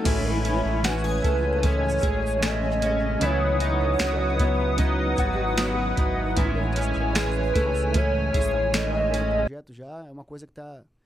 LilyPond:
<<
  \new Staff \with { instrumentName = "Analog synth pad" } { \time 4/4 \key a \lydian \tempo 4 = 76 <cis'' gis''>1 | <b' fis'' dis'''>1 | <cis'' gis''>1 | }
  \new Staff \with { instrumentName = "Soft synth lead" } { \time 4/4 \key a \lydian r4 b'4 cis''4 dis''8 dis''8 | cis''2. r4 | r4 b'4 cis''4 dis''4 | }
  \new Staff \with { instrumentName = "Twelve-string acoustic guitar" } { \time 4/4 \key a \lydian e8 cis'8 fis'16 gis'16 a8 cis'8 gis'8 a8 cis'8 | e8 dis'8 fis'8 b8 dis'8 fis'8 b8 dis'8 | e8 cis'8 gis'8 a8 cis'8 gis'8 a8 cis'8 | }
  \new Staff \with { instrumentName = "Clean electric guitar" } { \time 4/4 \key a \lydian <a, e gis cis' e'>8 <gis cis' e'>8 <e gis cis' e'>8 <gis cis' e'>8 <a, e gis cis' e'>8 <gis cis' e'>8 <e gis cis' e'>8 <gis cis' e'>8 | <cis fis b e'>8 <fis b e'>8 <cis fis b e'>8 <fis b e'>8 <cis fis b e'>8 <fis b e'>8 <cis fis b e'>8 <fis b e'>8 | <a, e gis cis' e'>8 <gis cis' e'>8 <e gis cis' e'>8 <gis cis' e'>8 <a, e gis cis' e'>8 <gis cis' e'>8 <e gis cis' e'>8 <gis cis' e'>8 | }
  \new Staff \with { instrumentName = "Sub bass" } { \clef bass \time 4/4 \key a \lydian a,,8. a,,8. cis,4 a,,4. | cis,4 cis,4. gis,,4 gis,,8 | a,,8. a,,8. cis,4 a,,4. | }
  \new DrumStaff \with { instrumentName = "Drums" } \drummode { \time 4/4 <cymc hh bd>8 hh8 <hh sn tamb>8 <hh bd>8 <hh bd>8 <hh bd>8 <hh sn tamb>8 hh8 | hh8 hh8 <hh sn tamb>8 <hh bd>8 <hh bd>8 <hh bd>8 <hh sn tamb>8 <hh bd>8 | <hh bd>8 hh8 <hh sn tamb>8 <hh bd>8 <hh bd>8 <hh bd>8 <hh sn tamb>8 hh8 | }
>>